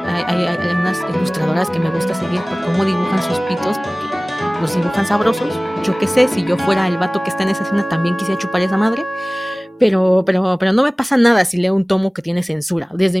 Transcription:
0.03 D3 A3 E4 F#4 D5, bodhran
0.12 bodhran
0.19 A3 E4 F#4 F#5, bodhran
0.29 D3 A3 E4 F#4 E5, bodhran
0.45 A3 E4 F#4 D5
0.57 D3 A3 E4 F#4 D5, bodhran
0.73 A3 E4 F#4
0.85 D3 A3 E4 F#4, bodhran
1.01 E5, bodhran
1.12 E2 B2 F#3 G#3 B3 F#4 B4, bodhran
1.21 bodhran
1.27 F#3 G#3 B3 F#4 C#5
1.40 E2 B2 F#3 G#3 B3 F#4 B4, bodhran
1.55 F#3 G#3 B3 F#4 G#4, bodhran
1.67 F#3 G#3 B3 F#4 B4, bodhran
1.82 F#3 G#3 B3 F#4 C#5, bodhran
1.94 E2 B2 F#3 G#3 B3 F#4 B4, bodhran
2.09 E5, bodhran
2.20 E2 B2 E3 G#3 B3 D4 G#4 D5, bodhran
2.29 bodhran
2.35 E3 G#3 B3 F#4 G#4 F#5, bodhran
2.47 E2 B2 E3 G#3 B3 E4 G#4 E5, bodhran
2.58 E4
2.62 G#3 B3 D4 G#4 D5
2.66 E3
2.74 E3 G#3 B3 D4 G#4 D5, bodhran
2.92 E3 G#3 B3 G#4
3.03 E2 B2 E3 G#3 B3 G#4, bodhran
3.17 E4 E5, bodhran
3.30 D3 A3 B3 D4 F#4 B4, bodhran
3.39 bodhran
3.47 A3 D4 F#4, bodhran
3.57 D3 A3 C#4 D4 F#4 C#5, bodhran
3.73 A3 D4 F#4
3.84 D3 A3 D4 F#4 D5, bodhran
4.00 A3 D4 F#4
4.12 D3 A3 D4 F#4 F#5, bodhran
4.28 D4 D5
4.38 E2 B2 E3 G#3 D4 E4 G#4, bodhran
4.49 bodhran
4.54 E3 G#3 A3 D4 E4 A4, bodhran
4.65 E2 B2 E3 G#3 B3 D4 E4 B4, bodhran
4.82 E3 G#3 C#4 D4 E4 C#5
4.94 E3 G#3 D4 E4 D5, bodhran
5.09 E3 G#3 C#4 D4 E4 C#5
5.21 E2 B2 E3 G#3 B3 D4 E4 B4, bodhran
5.37 B3 B4, bodhran
5.49 A2 E3 A3 C#4 E4 A4, bodhran
5.57 bodhran
5.64 A3 C#4 E4, bodhran
5.76 A2 E3 A3 C#4 E4, bodhran
5.92 A3 C#4 E4, bodhran
6.04 E3 A3 C#4 E4, bodhran
6.19 A3 C#4 E4, bodhran
6.30 A2 E3 A3 C#4 E4, bodhran
6.47 bodhran
6.54 A2 C#5
6.58 E3 C#4, bodhran
6.63 A3 C#4
6.70 E4

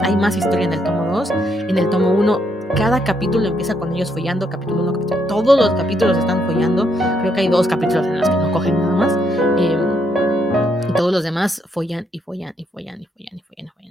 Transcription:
0.00 F#2 F#5
0.42 A3 C#4 A4 F5
0.85 D#5
1.30 G#2 C#5
1.76 F#3 G#3 G#4 C5
2.00 A#4
2.22 C5
2.70 C#2 C#5
3.22 F3 G#3 G#4
4.67 F3 G#3 G#4
5.11 C#5
5.58 F#2 D#5
6.02 F#3 A#3 F#4 C#5
6.55 F#3 A#3 F#4
7.00 F#3 A#3 F#4 F#5
7.46 F#3 A#3 F#4
7.83 F#3 A#3 F#4 F5
8.22 F#2 D#5
8.65 G#3 C#4 F4
9.01 G#3 C#4 F4 C#5
9.38 G#3 C#4 F4 B4
9.79 G#3 C#4 F4
10.16 G#3 C#4 F4 C#5
10.50 A#2 D#5
10.95 C#5

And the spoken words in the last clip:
Hay más historia en el tomo 2. En el tomo 1, cada capítulo empieza con ellos follando. Capítulo 1, capítulo. Todos los capítulos están follando. Creo que hay dos capítulos en los que no cogen nada más. Em, y todos los demás follan y follan y follan y follan y follan y follan.